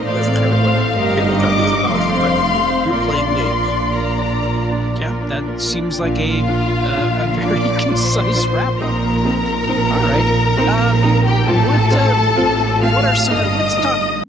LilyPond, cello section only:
\new Staff \with { instrumentName = "Cello section" } { \clef bass \time 3/4 \key bes \major \tempo 4 = 65 a,4 g,4 f,4 | bes,2. | bes,4 bes,4 bes,4 | bes,4 bes,4 bes,4 |
a,4 a,4 g,4 | }